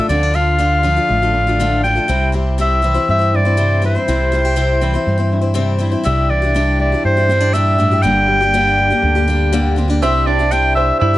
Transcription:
Already playing: F4
0.09 D2 D3 F3 C4 D4 F4 A4 D5
0.23 D4
0.34 F3 D4 F4 A4 F5
0.59 D3 F3 D4 F4 A4
0.83 F3 D4 F4 A4
0.96 D4 F4 A4
1.09 A1 A3
1.22 D4 F4 A4
1.33 A2 D4
1.47 D4 F4 A4
1.59 D3 F3 A3 D4 F4 A4
1.84 F3 D4 F4 A4 G5
1.95 D4 F4 A4
2.08 C2 C3 G3 C4 E4 C5
2.32 G3 C4 E4 G4 C5
2.58 C3 G3 C4 E4 C5 E5
2.82 E3 G3 C4 E4 C5
2.94 C4 E4 C5
3.09 G2 C4 E5
3.19 C4 E4 C5
3.33 G2 E4 D5
3.45 C4 E4 C5
3.57 C3 G3 C4 E4 C5
3.82 G3 C4 E4 C5
3.95 C4 E4 C5
4.08 C2 C3 G3 C4 E4 C5
4.32 G3 C4 E4 F4 C5
4.45 G4
4.56 C3 G3 C4 E4 C5
4.81 E3 G3 C4 E4 C5
4.94 C4 E4 C5
5.07 G2 C4
5.18 C4 E4 C5
5.32 G2 E4
5.42 C4 E4 C5
5.54 C3 G3 C4 E4 C5
5.79 G3 C4 E4 C5
5.91 C4 E4 C5
6.04 C2 C3 G3 D4 E4 G4 E5
6.30 E3 D5
6.42 D4 E4 G4
6.55 C3 G3 D4 E4 G4
6.80 C4 D5
6.92 D4 E4 G4
7.04 G2 C5
7.17 D4 E4 G4
7.29 G3 C4 D4 E4 G4
7.40 D4
7.53 A#2 C3 G3 D4 E4 G4 E5
7.78 A2 G3 D4 E4 G4
7.91 D4 E4 G4
8.02 G1 G2 D3 G3 A#3 D4 G4 G5
8.28 G3
8.41 G3 A#3 D4 G4
8.53 G2 D3 G3 A#3 D4 G4
8.78 A#3
8.90 G3 A#3 D4 G4
9.02 D2 D3
9.15 G3 A#3 D4 G4
9.28 G3 A#3 D4 G4
9.52 G2 D3 G3 A#3 D4 G4
9.76 G3 A#3 C4 D4 G4
9.88 G3 A#3 D4 G4
10.01 C2 C3 G3 C4 D4 E4 G4 E5
10.26 D4 D5
10.39 D4 E4 G4
10.51 C3 G3 D4 E4 G4 G5
10.75 C5 E5
10.99 G2 E4 E5
11.14 G4

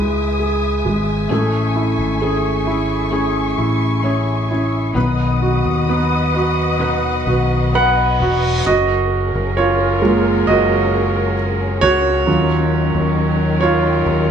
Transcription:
Already playing: C#2 C#3 G#3 E4 B4 E5 G#5 D#6
0.40 G#4
0.85 G#1 G#3
1.29 A1 A3 C#4 E4 G#4 C#6
1.76 E4
1.99 G#1
2.21 A3 C#4 E4 G#4
2.66 C#4 E4 G#4
3.11 A3 C#4 E4 G#4
3.58 A1 E4
4.03 A3 C#4 E4 G#4 C#5
4.48 C#4 E4 G#4
4.93 B1 B2 D#3 F#3 B3 D#4 B4 D#5 F#5 D#6
5.42 F#4
5.66 D#2
5.86 F#3 B3 D#4 B4
6.33 F#3 B3 D#4 F#4 B4
6.79 B2 D#3 F#3 B3 D#4 B4, reverse cymbal
7.27 B1 F#4
7.72 F#3 B3 D#4 B4 F#5
8.18 E1 F#3 B3 D#4 F#4 B4
8.65 F#1 F#3 C#4 F#4 G#4 A#4 D#5
9.35 F#1
9.57 F4 C#5
10.02 G#3 A#3 F4
10.47 F#1 F#4 D#5
11.81 C#2 F#4 C#5
12.26 D#2 D#3 F#3 C#4 F4 A#4
12.95 D#2
13.61 F4 C#5
14.06 D#2

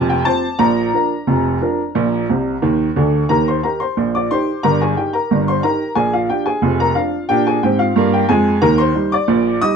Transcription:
Already playing: F1 F2
0.09 G5
0.25 F3 C4 C5 A5
0.59 A#1 A#2 A#5
0.94 F3 D4 A#4
1.27 F1 F2
1.61 F3 D4 A#4
1.95 A#1 A#2
2.29 C2 C3
2.62 D#2 D#3
2.96 D2 D3
3.29 D#2 D#3 A#4 A#5
3.48 C5 C6
3.63 D#3 D#4 G4 A#4 A#5
3.80 C5 C6
3.97 A#1 A#2
4.15 D5 D6
4.31 D#3 D#4 G4 C5 C6
4.63 G1 G2 A#4 A#5
4.81 G#4 G#5
4.97 D#3 D#4 G4 G5
5.13 A#4 A#5
5.31 G1 G2
5.48 C5 C6
5.63 D#3 D#4 G4 A#4 A#5
5.95 A#1 A#2 G#4 G#5
6.13 F4 F5
6.30 F3 D4 F4 G4 G5
6.46 G#4 G#5
6.62 F1 F2
6.80 A#4 A#5
6.95 F3 D4 F4 F5
7.29 A#2 D4 G4 G5
7.47 G#4 G#5
7.63 G#2 C4 G4 G5
7.79 F4 F5
7.96 G2 A#3
8.13 G4 G5
8.29 F2 G#3 G#4 G#5
8.62 D#2 D#3 A#4 A#5
8.78 C5 C6
8.95 G3 D#4
9.12 D5 D6
9.28 A#1 A#2
9.61 G3 D#4 D#5 D#6

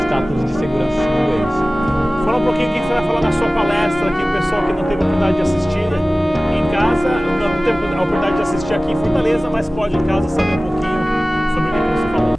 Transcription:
Already playing: D#3 F#3 G#3 A#3 F4 F#4
0.54 D#4
0.97 D#3 G#3 A#3 F#4
1.44 C#4
1.88 C#2
2.33 D#4
2.77 D#3 F#3 C#4 F4
3.21 D#2 D#3 F#3 C#4 F4 F5
4.12 F#4
4.56 D#3 F#3 C#4 F4
5.01 F#2 D#4
5.46 F#2
5.91 D#4
6.34 D#2 D#3 F#3 C#4 F4
6.78 D#2 D#3 F#3 C#4 F4
8.13 D#3 F#3 C#4 F4
8.52 F4
8.60 D#4
9.04 A#1
9.93 D#2 D#3 F#3 C#4 F4
10.36 F#2 D#3 G#3 A#3 F#4 G#4
10.83 F#4
11.72 D#3 G#3 A#3 F4 F#4
12.17 A#2 D#4

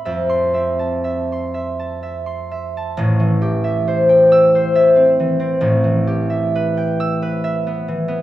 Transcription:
Already playing: C4 A5 C6
0.05 F2 E5
0.29 C6
0.54 C4 E5
0.79 A5
1.04 E5
1.32 C6
1.54 E5
1.79 A5
2.03 E5
2.26 C6
2.51 E5
2.77 A5
2.97 A1 A2
3.20 E3
3.42 G4
3.64 E5
3.88 C5
4.09 G5
4.32 E6
4.55 C5
4.75 E5
4.96 C4
5.20 E3
5.40 C4
5.61 A1 A2
5.84 E3
6.07 G4
6.30 E5
6.55 B4
6.77 G5
7.00 E6
7.22 B4
7.44 E5
7.67 B3
7.88 E3
8.08 B3

